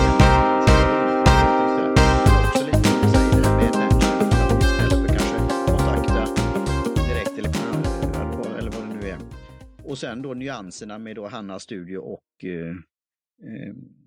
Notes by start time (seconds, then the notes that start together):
Already playing: C2 C4 D#4 G4 A#4
0.20 C2 C4 D#4 G4 A#4 C5, kick, snare
0.67 C2 C4 D#4 G4 A#4 C5, kick, snare
1.26 C2 C4 D#4 G4 A#4 C5, kick, snare
1.96 C2 C4 D#4 G4 A#4 C5, kick, snare, crash
2.26 G#1 G4 G#4 C5, kick, closed hi-hat, tambourine, shaker
2.44 muted clean electric guitar stroke, shaker
2.55 C4, closed hi-hat, tambourine, shaker
2.73 G#1 D#4, closed hi-hat, shaker
2.84 G#2 C4 D#4 G4 A#4, muted clean electric guitar stroke, snare, clap, closed hi-hat, tambourine, shaker
3.03 G#2, shaker
3.14 C4 D#4 G4 A#4, kick, open hi-hat, tambourine
3.32 G#1 C4, kick, closed hi-hat, shaker
3.43 G#1 C4 D#4 G4 C5, muted clean electric guitar stroke, closed hi-hat, tambourine, shaker
3.62 A#3, shaker
3.73 G#3 G4 G#4 C5, closed hi-hat
3.90 A#1, kick, closed hi-hat, shaker
4.02 C4 D#4 G4 A#4, snare, clap, closed hi-hat, tambourine, shaker
4.21 G#3, shaker
4.31 A#1 C#4 F4 G4 B4 C5, muted clean electric guitar stroke, kick, open hi-hat, tambourine
4.40 C5
4.49 G#1 A#3, closed hi-hat, shaker
4.61 C#4 G4 C5, kick, closed hi-hat, tambourine, shaker
4.79 A#1, muted clean electric guitar stroke, shaker
4.90 C#4, kick, closed hi-hat, tambourine, shaker
5.08 C#2 D#4, kick, closed hi-hat, shaker
5.19 A#1 C#4 F4 G4 A#4, muted clean electric guitar stroke, snare, clap, closed hi-hat, tambourine, shaker
5.38 A#1, shaker
5.49 C#4 F4 G4 C5, open hi-hat, tambourine
5.67 F2 C#4, kick, closed hi-hat, shaker
5.78 C#2 C#4 F4 G4 A#4, muted clean electric guitar stroke, closed hi-hat, tambourine, shaker
5.96 A#3, shaker
6.08 G3 C#4 G4 C5, kick, closed hi-hat
6.26 closed hi-hat, shaker
6.37 A#1 C#4 F4 G4 A#4, snare, clap, closed hi-hat, tambourine, shaker
6.55 G3, shaker
6.66 C#2 C#4 G4 C5, muted clean electric guitar stroke, open hi-hat, tambourine
6.85 A#3, closed hi-hat, shaker
6.96 D#2 D#4 G4 C#5, kick, closed hi-hat, shaker
7.14 muted clean electric guitar stroke, shaker
7.25 C#4, closed hi-hat, shaker
7.44 D#2 D#4, closed hi-hat, shaker
7.54 D#3 C#4 F4 G4 A#4, muted clean electric guitar stroke, snare, clap, closed hi-hat, shaker
7.73 D#3, shaker
7.84 C#4 F4 G4 C5, kick, open hi-hat
8.03 D#2 C#4, kick, closed hi-hat, shaker
8.14 D#2 C#4 F4 G4 A#4, muted clean electric guitar stroke, closed hi-hat, shaker
8.32 A#3, shaker
8.43 G3 D#4 G4 C#5, closed hi-hat
8.61 F2, kick, closed hi-hat, shaker
8.72 C#4 F4 G4 A4, snare, clap, closed hi-hat, shaker
8.80 A#4
8.91 G3, shaker
9.01 D#2 D#4 G4 C#5, muted clean electric guitar stroke, kick, open hi-hat
9.20 A#1 A#3, closed hi-hat, shaker
9.31 C2 D#4 A#4 C5, kick, closed hi-hat, shaker
9.49 C2, muted clean electric guitar stroke, shaker
9.60 C4, kick, closed hi-hat, shaker
9.79 A#1 D#4, kick, closed hi-hat, shaker
9.89 C4 D#4 G4 A#4, muted clean electric guitar stroke, snare, clap, closed hi-hat, shaker
10.08 F2, shaker
10.20 C4 D#4 G4 C5, open hi-hat
10.38 D#2 C4, kick, closed hi-hat, shaker
10.49 C2 C4 D#4 G4 C5, muted clean electric guitar stroke, closed hi-hat, shaker
10.67 A#3, snare, shaker
10.78 G3 D#4 A#4 C5, kick, closed hi-hat
10.97 closed hi-hat, shaker
11.07 A#1 C5 G5, snare, clap, closed hi-hat, shaker
11.25 A#3 C5 F5, shaker
11.37 A#1 D#4 A#4 C5 D#5, muted clean electric guitar stroke, open hi-hat
11.55 C4 F4 A#4, closed hi-hat, shaker